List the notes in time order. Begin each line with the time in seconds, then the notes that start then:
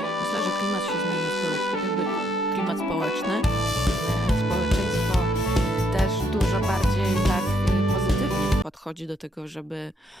0.03 G3 B3 D4 G4 B4 D5
0.35 A4 C#5
0.46 G4 B4
0.88 D4 A4 B4
1.10 F#4 A4
1.52 G4 B4
1.73 D4 A4
1.96 A4
2.06 E4 G4
2.16 D4 A4
2.59 D4 G4
2.80 C#4 E4
3.01 D4 F#4 B4
3.22 E4 G4 C#5
3.44 A1 A2 D3 E3 A3 D4 E4 A4 D5, kick, open hi-hat
3.65 E3 A3 D4 A4, hi-hat pedal, open hi-hat
3.76 B1 A4 C#5
3.86 A2 D3 E3 A3 D4 E4 A4 B4, kick, snare
4.06 A1 E3 A3 D4 A4, hi-hat pedal, open hi-hat
4.27 A2 E3 A3 D4 E4 A4 B4, kick, hi-hat pedal, open hi-hat
4.49 D2 E3 A3 D4 F#4 A4, hi-hat pedal, open hi-hat
4.71 A2 D3 E3 A3 D4 A4, kick, snare, hi-hat pedal, open hi-hat
4.91 A1 E3 A3 D4 G4 A4 B4, hi-hat pedal, open hi-hat
5.13 A1 A2 D3 E3 A3 D4 E4 A4, kick, hi-hat pedal, open hi-hat
5.34 E3 A3 D4 A4, hi-hat pedal, open hi-hat
5.46 B1 A4 C#5
5.56 A2 D3 E3 A3 D4 E4 A4 B4, kick, snare, hi-hat pedal, open hi-hat
5.77 A1 E3 A3 D4 A4, hi-hat pedal, open hi-hat
5.97 A2 E3 A3 D4 E4 A4, kick, hi-hat pedal, open hi-hat
6.19 D2 E3 A3 D4 F#4 A4, hi-hat pedal, open hi-hat
6.40 A1 A2 D3 E3 A3 D4 E4 A4 B4, kick, snare, hi-hat pedal, open hi-hat
6.62 F#1 E3 A3 D4 E4 G4 A4 C#5, hi-hat pedal, open hi-hat
6.72 D5
6.83 G1 G2 D3 G3 B3 D4 G4 B4, kick, hi-hat pedal, open hi-hat
7.03 G3 B3 D4 G4, hi-hat pedal, open hi-hat
7.14 A1 A4 C#5
7.25 G2 D3 G3 B3 D4 G4 B4, kick, snare, hi-hat pedal, open hi-hat
7.46 G1 G3 B3 D4 G4 D5, hi-hat pedal, open hi-hat
7.67 G2 G3 B3 D4 G4 A4, kick, hi-hat pedal, open hi-hat
7.88 B1 G3 B3 D4 F#4 G4 A4, hi-hat pedal, open hi-hat
8.09 G2 D3 G3 B3 D4 G4, kick, snare, hi-hat pedal, open hi-hat
8.30 G3 B3 D4 G4 B4, hi-hat pedal, open hi-hat
8.52 G1 G2 D3 G3 B3 D4 G4 A4, kick, hi-hat pedal, open hi-hat